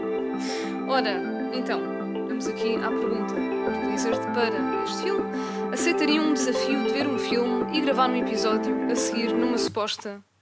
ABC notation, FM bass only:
X:1
M:4/4
L:1/16
Q:1/4=99
K:Am
V:1 name="FM bass" clef=bass
z16 | A,,, z A,,,3 z A,,, z E,,2 z A,,4- A,, | z2 A,,,3 z A,,, z6 z A,, z | C,, z C,,3 z C,, z G,,,2 z G,,,4- G,,, |]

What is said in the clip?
Ora, então, vamos aqui à pergunta do Lizard para este filme. Aceitariam um desafio de ver um filme e gravar um episódio a seguir numa suposta.